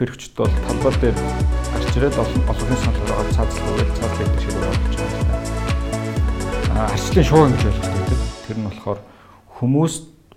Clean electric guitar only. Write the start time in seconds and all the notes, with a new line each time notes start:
0.44 B2 F#3 B3 D4 B4
1.15 B2 F#3 B3 D4 B4
2.11 F#3 B3 D4 B4
2.34 G#3 B3 E4 B4
3.06 G#3 B3 E4 B4
4.01 G#3 B3 E4 B4
4.25 A2 A3 C#4 E4 C#5
4.96 A2 A3 C#4 E4 C#5
5.92 A3 C#4 E4 C#5
6.15 A3 C#4 F#4 C#5
6.87 A3 C#4 F#4 C#5
7.83 A2 A3 C#4 F#4 C#5
8.05 A3 C#4 E4 C#5